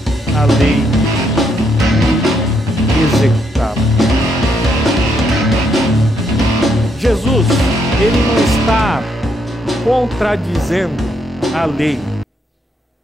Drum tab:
CC |----------------|x---------------|----------------|x---------------|
HH |o-o-o-o-o-o-o-o-|--o-o-o-o-o-o-o-|o-o-o-o-o-o-o-o-|--o-o-o-o-o-o-o-|
SD |----o-------o---|----o-------o---|----o-------o---|----o-------o---|
BD |o----o--o-------|o-o-------o-----|o----o--o-o--o-o|o-o-------o-----|

CC |----------------|x---------------|----------------|
HH |o-o-o-o-o-o-o-o-|----o---o---o---|o---o---o---o---|
SD |----o-------o---|------o-o-------|--------o-------|
BD |o----o--o-o--o-o|o---o-------o---|o---o-----------|